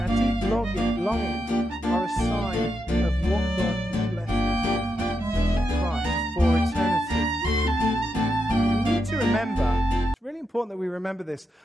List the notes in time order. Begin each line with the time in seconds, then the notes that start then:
0.06 G1 D3 F3 A#3 D4 G4 F5
0.41 D3 F3 A#3 D4 G4
0.62 G3 D#5
0.76 D3 F3 A#3 D4 G4 F5
0.98 A#3 G5
1.11 D2 D3 F3 A#3 D4 G4
1.47 D3 F3 A#3 D4 G4
1.69 D4 A#5
1.82 D3 F3 A#3 D4 G4 A5
2.16 A#1 D3 F3 A#3 D4 A4 G5
2.40 A3 F5
2.51 A#1 D3 F3 A#3 D4 A4
2.87 C2 D3 F3 A#3 D4 A4 D5
3.22 D2 D3 F#3 A3 C4 F#4 A4 D5
3.57 A#1 D3 A3 C4 F#4 A4
3.93 A1 D3 A3 C4 F#4 A4
4.27 G1 D3 F3 A#3 D4 G4 G5
4.63 G1 D3 F3 A#3 D4 G4
4.97 F1 D3 F3 A#3 D4 G4 G5
5.20 G#3 E5
5.33 E1 E3 B3 D4 G#4
5.55 B3 G#5
5.69 C#2 E3 B3 D4 G#4
5.91 A#3 F#5
6.01 D2 E3 B3 D4 A#5
6.06 D4 G#4
6.36 D#2 D#3 G3 A#3
6.40 A#3 D4 G4 G5
6.72 F2 D#3 G3 A#3 D4 A5
6.76 D4 G4
7.07 D#2 D#3 G3 A#3 D4 G4 A#5
7.42 D2 D3 A3 C4 F#4 C6
7.46 A4
7.65 C4 A5
7.79 A#1 D3 A3 C4 F#4 A4
8.01 D4 A#5
8.14 A1 D3 A3 C4 F#4 A4 A5
8.49 G1 D3 F3 A#3 D4 G4 G5
8.84 D3 F3 A#3 D4 G4 F5
9.06 G3 D#5
9.19 D3 F3 A#3 D4 G4 A#5
9.35 A#3 G#5
9.42 C4 A5
9.55 F1 F3 C4 D#4 A4
9.91 F3 C4 D#4 A4